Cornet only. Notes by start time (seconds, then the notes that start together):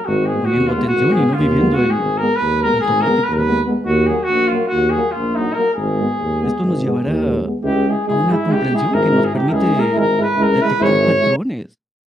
0.05 F#4
0.26 G#4
0.45 F#4
0.68 F4
0.87 F#4
1.12 G#4
1.33 F4
1.74 F#4
1.91 G#4
2.18 A#4
2.35 B4
2.62 A#4
2.81 G#4
3.01 A#4
3.23 B4
3.33 A#4
3.38 B4
3.86 F#4
4.06 G#4
4.23 F#4
4.48 F4
4.68 F#4
4.90 G#4
5.11 F4
5.35 D#4
5.54 A#4
5.74 G#4
7.65 G4
7.90 G#4
8.07 G#4
8.31 E4
8.52 G4
8.75 G#4
8.94 A#4
9.24 G#4
9.35 G4
9.49 A#4
9.53 G#4
9.79 A#4
9.99 A#4
10.23 B4
10.43 A#4
10.62 B4
10.83 C#5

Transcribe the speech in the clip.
poniendo atención y no viviendo en automático. Esto nos llevará a una comprensión que nos permite detectar patrones